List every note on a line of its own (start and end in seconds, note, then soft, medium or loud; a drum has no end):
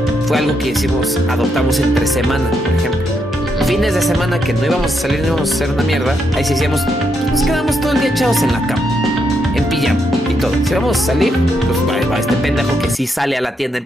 0.00 0.27 D4 medium
0.00 0.28 F4 medium
0.00 0.28 A4 medium
0.00 0.28 C5 medium
0.00 0.91 C5 medium
0.07 0.30 A#1 medium
0.07 0.16 A3 medium
0.07 kick medium
0.07 closed hi-hat medium
0.21 closed hi-hat soft
0.34 0.84 D4 medium
0.34 0.84 F4 medium
0.34 0.84 A4 medium
0.34 0.85 D5 medium
0.34 snare loud
0.48 0.60 C2 medium
0.48 0.57 A3 medium
0.61 muted clean electric guitar stroke soft
0.61 closed hi-hat medium
0.75 0.98 D2 medium
0.75 0.84 G3 medium
0.75 kick medium
0.75 closed hi-hat soft
0.88 1.38 D4 medium
0.88 1.38 F4 medium
0.88 1.39 A4 medium
0.88 1.39 C5 loud
0.88 muted clean electric guitar stroke soft
0.88 kick medium
0.88 closed hi-hat medium
1.02 1.11 A3 medium
1.02 closed hi-hat soft
1.16 1.39 F2 medium
1.16 1.24 A#3 medium
1.16 closed hi-hat medium
1.30 closed hi-hat soft
1.43 1.93 D4 medium
1.43 1.93 F4 medium
1.43 1.93 A4 medium
1.43 1.93 C5 medium
1.43 snare loud
1.56 1.68 D2 medium
1.56 1.65 C4 medium
1.56 closed hi-hat soft
1.70 1.82 C2 medium
1.70 muted clean electric guitar stroke soft
1.70 open hi-hat medium
1.83 1.95 C#2 medium
1.83 1.91 D4 medium
1.83 closed hi-hat medium
1.96 2.20 D2 medium
1.96 2.05 D4 medium
1.96 2.47 E4 medium
1.96 2.47 F4 medium
1.96 2.47 G4 medium
1.96 2.47 C5 loud
1.96 kick loud
1.96 closed hi-hat medium
2.10 muted clean electric guitar stroke soft
2.24 2.48 D2 loud
2.24 2.32 C4 medium
2.24 3.08 A4 medium
2.24 kick medium
2.24 closed hi-hat medium
2.38 closed hi-hat soft
2.51 3.01 E4 medium
2.51 3.01 F4 medium
2.51 3.02 G4 medium
2.51 3.02 C5 medium
2.51 snare loud
2.65 2.77 E2 medium
2.65 2.73 C4 medium
2.65 closed hi-hat soft
2.78 muted clean electric guitar stroke soft
2.78 closed hi-hat medium
2.93 3.07 F2 medium
2.93 3.01 A3 medium
2.93 kick medium
2.93 closed hi-hat soft
3.06 3.30 G2 medium
3.06 3.56 E4 medium
3.06 3.56 F4 medium
3.06 3.56 G4 medium
3.06 3.88 D5 loud
3.06 3.56 D5 medium
3.06 muted clean electric guitar stroke soft
3.06 closed hi-hat medium
3.33 3.42 D4 medium
3.33 kick medium
3.33 closed hi-hat medium
3.47 3.55 C4 medium
3.47 closed hi-hat soft
3.60 3.72 B1 loud
3.60 3.69 B3 medium
3.60 4.10 D4 medium
3.60 4.10 F#4 medium
3.60 4.10 G#4 medium
3.60 4.11 C#5 medium
3.60 snare loud
3.74 3.86 C#2 medium
3.74 closed hi-hat soft
3.88 4.00 G#1 medium
3.88 4.14 D5 medium
3.88 muted clean electric guitar stroke soft
3.88 open hi-hat medium
4.02 4.13 A1 medium
4.02 4.09 D4 medium
4.02 closed hi-hat medium
4.14 4.38 A#1 loud
4.14 4.22 A#3 medium
4.14 4.21 C4 medium
4.14 4.65 F4 medium
4.14 4.65 G4 medium
4.14 4.65 C#5 medium
4.14 4.85 C#5 loud
4.14 kick loud
4.14 closed hi-hat medium
4.21 4.67 C#4 medium
4.29 muted clean electric guitar stroke soft
4.42 4.65 A#1 loud
4.42 4.50 C4 medium
4.42 kick medium
4.42 closed hi-hat medium
4.56 snare soft
4.56 closed hi-hat soft
4.69 5.19 C#4 medium
4.69 5.19 F4 medium
4.69 5.19 G4 medium
4.69 5.19 C#5 medium
4.69 snare medium
4.83 4.94 C2 medium
4.83 4.91 C#4 medium
4.83 5.20 C5 loud
4.83 closed hi-hat soft
4.96 muted clean electric guitar stroke soft
4.96 closed hi-hat medium
5.10 5.22 C#2 medium
5.10 5.18 A3 medium
5.10 kick medium
5.10 closed hi-hat soft
5.23 5.35 F2 medium
5.23 5.73 C#4 medium
5.23 5.73 F4 medium
5.23 5.73 G4 medium
5.23 5.73 C5 medium
5.23 muted clean electric guitar stroke soft
5.23 kick medium
5.23 closed hi-hat medium
5.37 5.45 G3 medium
5.37 closed hi-hat soft
5.51 5.63 C2 medium
5.51 5.59 A3 medium
5.51 closed hi-hat medium
5.64 5.76 C#2 medium
5.64 closed hi-hat soft
5.77 5.90 F#1 medium
5.77 6.27 C#4 medium
5.77 6.27 D#4 medium
5.77 6.27 G#4 medium
5.77 6.27 A#4 medium
5.77 snare loud
5.93 6.00 A#3 medium
6.06 6.17 D#1 medium
6.06 muted clean electric guitar stroke soft
6.06 open hi-hat medium
6.19 6.30 E1 medium
6.19 6.27 C#4 medium
6.19 closed hi-hat medium
6.32 6.55 F1 loud
6.32 8.21 F3 medium
6.32 6.81 C4 medium
6.32 6.82 D4 medium
6.32 10.64 D4 medium
6.32 6.41 F4 medium
6.32 6.82 G4 medium
6.32 6.82 A4 medium
6.32 8.21 A4 medium
6.32 6.57 F5 medium
6.32 kick loud
6.32 closed hi-hat medium
6.47 muted clean electric guitar stroke soft
6.47 closed hi-hat soft
6.60 6.82 F1 medium
6.60 6.68 D4 medium
6.60 7.10 F5 medium
6.60 kick medium
6.60 closed hi-hat medium
6.74 snare soft
6.74 closed hi-hat soft
6.87 7.36 C4 medium
6.87 7.36 D4 medium
6.87 7.37 G4 medium
6.87 7.37 C5 medium
6.87 snare medium
7.00 7.12 G1 medium
7.00 7.09 D4 medium
7.00 closed hi-hat soft
7.13 7.41 G5 medium
7.13 muted clean electric guitar stroke soft
7.13 closed hi-hat medium
7.27 7.50 A1 medium
7.27 7.36 C4 medium
7.27 kick medium
7.27 closed hi-hat soft
7.39 7.90 C4 medium
7.39 7.90 D4 medium
7.39 7.91 G4 medium
7.39 7.91 A4 medium
7.39 7.94 A5 loud
7.39 muted clean electric guitar stroke soft
7.39 closed hi-hat medium
7.68 7.91 C2 medium
7.68 7.76 D4 medium
7.68 kick medium
7.68 closed hi-hat medium
7.82 7.90 C4 medium
7.82 closed hi-hat soft
7.94 8.21 C4 medium
7.94 8.03 C4 medium
7.94 8.21 D4 medium
7.94 8.23 G4 medium
7.94 8.23 C5 medium
7.94 8.20 A5 loud
7.94 snare loud
8.09 8.20 A1 medium
8.21 8.35 A#1 medium
8.21 10.65 A#2 medium
8.21 8.97 A3 medium
8.21 10.65 A3 medium
8.21 8.97 C4 medium
8.21 8.97 D4 medium
8.21 8.97 F4 medium
8.21 8.58 A#5 loud
8.21 muted clean electric guitar stroke soft
8.21 open hi-hat medium
8.35 8.50 A1 medium
8.35 8.44 D4 medium
8.35 closed hi-hat medium
8.49 8.72 A#1 medium
8.49 8.58 A#3 medium
8.49 kick loud
8.49 closed hi-hat medium
8.58 8.72 A5 loud
8.63 muted clean electric guitar stroke soft
8.63 closed hi-hat soft
8.75 9.00 A#1 medium
8.75 8.85 A3 medium
8.75 9.53 A#5 loud
8.75 kick medium
8.75 closed hi-hat medium
8.90 snare soft
8.90 closed hi-hat medium
9.04 9.54 A3 medium
9.04 9.53 C4 medium
9.04 9.53 D4 medium
9.04 9.54 F4 medium
9.04 snare medium
9.17 9.29 C2 medium
9.17 9.25 A3 medium
9.30 muted clean electric guitar stroke soft
9.30 closed hi-hat medium
9.44 9.67 D2 medium
9.44 9.52 G3 medium
9.44 kick medium
9.44 closed hi-hat soft
9.58 10.07 C4 medium
9.58 10.08 D4 medium
9.58 10.08 F4 medium
9.58 10.08 A4 medium
9.58 10.36 F5 medium
9.58 muted clean electric guitar stroke soft
9.58 kick medium
9.58 closed hi-hat medium
9.72 9.79 A3 medium
9.85 10.08 F2 medium
9.85 9.93 A#3 medium
9.85 closed hi-hat medium
9.99 closed hi-hat soft
10.12 10.62 C4 medium
10.12 10.62 D4 medium
10.12 10.62 F4 medium
10.12 10.62 A4 medium
10.12 snare loud
10.25 10.37 D2 medium
10.25 10.34 C4 medium
10.25 closed hi-hat soft
10.39 10.51 C2 medium
10.39 muted clean electric guitar stroke soft
10.39 open hi-hat medium
10.53 10.64 C#2 medium
10.53 10.61 D4 medium
10.53 closed hi-hat medium
10.66 10.90 D2 medium
10.66 12.83 D3 medium
10.66 12.29 F3 medium
10.66 11.16 C4 medium
10.66 12.29 C4 medium
10.66 10.75 D4 medium
10.66 11.17 E4 medium
10.66 11.17 F4 medium
10.66 12.28 G4 medium
10.66 11.17 G4 medium
10.66 12.29 E5 medium
10.66 kick loud
10.66 closed hi-hat medium
10.79 muted clean electric guitar stroke soft
10.79 closed hi-hat soft
10.93 11.17 D2 medium
10.93 11.02 C4 medium
10.93 11.45 A4 medium
10.93 kick medium
10.93 closed hi-hat medium
11.07 snare soft
11.07 closed hi-hat soft
11.21 11.70 C4 medium
11.21 11.71 E4 medium
11.21 11.71 F4 medium
11.21 11.71 A4 medium
11.21 snare loud
11.34 11.46 E2 medium
11.34 11.42 C4 medium
11.34 closed hi-hat soft
11.48 11.77 A#4 medium
11.48 muted clean electric guitar stroke soft
11.48 closed hi-hat medium
11.62 11.85 F2 medium
11.62 11.69 A3 medium
11.62 kick medium
11.62 closed hi-hat soft
11.75 12.25 C4 medium
11.75 12.25 E4 medium
11.75 12.25 F4 medium
11.75 11.82 F#4 medium
11.75 12.02 C5 loud
11.75 muted clean electric guitar stroke soft
11.75 closed hi-hat medium
11.83 12.29 G4 medium
11.88 closed hi-hat soft
12.02 12.25 A2 medium
12.02 12.10 D4 medium
12.02 12.95 D5 loud
12.02 kick medium
12.02 closed hi-hat medium
12.16 12.23 C4 medium
12.16 closed hi-hat soft
12.28 12.41 B1 loud
12.28 12.84 G#3 medium
12.28 12.37 B3 medium
12.28 12.79 B3 medium
12.28 12.84 B3 medium
12.28 12.79 D4 medium
12.28 12.79 F#4 medium
12.28 12.79 G#4 medium
12.28 snare loud
12.43 12.54 C#2 medium
12.56 12.68 G#1 medium
12.56 muted clean electric guitar stroke soft
12.56 open hi-hat medium
12.69 12.82 A1 medium
12.69 12.77 D4 medium
12.69 closed hi-hat medium
12.83 12.95 A#1 medium
12.83 12.95 C#3 medium
12.83 12.95 G3 medium
12.83 12.91 A#3 medium
12.83 12.95 A#3 medium
12.83 12.95 C4 medium
12.83 12.95 F4 medium
12.83 12.95 G4 loud
12.83 kick loud
12.83 closed hi-hat medium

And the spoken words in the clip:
fue algo que hicimos, adoptamos entre semana, por ejemplo. Fines de semana que no íbamos a salir, no íbamos a hacer una mierda. Ahí sí decíamos, pues nos quedamos todo el día echados en la cama, en pijama y todo. Si vamos a salir, pues va, este pendejo que sí sale a la tienda en